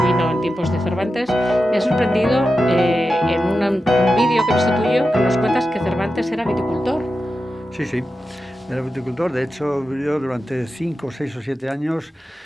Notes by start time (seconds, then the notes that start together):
Already playing: B1 B2
0.00 B5
0.31 F#3 B3 D#4
0.62 F#1 F#2
0.97 F#3 B3 D#4
1.28 B1 B2 B4 D#5 F#5
1.50 A4 B4 D#5
1.60 A3 B3 F#4
1.81 D#5
1.90 F#1 F#2 B4 D#5 F#5
2.12 D#5
2.23 C2 C3 C#5
2.46 D#5
2.57 B1 B2 G#4 B4 E5
2.78 F#5
2.88 G#3 B3 E4
3.10 B4 E5 G#5
3.21 E2 E3
3.53 G#3 B3 E4
3.86 B1 B2 B4 D#5 F#5
4.07 G#5
4.18 D#3 B3 F#4 A#5
4.39 B5
4.50 F#1 F#2 B4 D#5 F#5
4.71 G#5
4.83 D#3 B3 F#4 B4 D#5 F#5
5.05 D#5
5.14 B1 B2 G#4 B4 E5
5.43 E3 F#5
5.48 B3 E4 B4 E5 G#5
5.80 E1 E2
6.15 E3 B3 E4
6.45 B1 F#2 F#3 B3 D#4 F#4 B5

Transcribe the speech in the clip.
vino en tiempos de Cervantes, me ha sorprendido eh, en una, un vídeo que he visto tuyo que nos cuentas que Cervantes era viticultor. Sí, sí, era viticultor. De hecho, vivió durante cinco, seis o siete años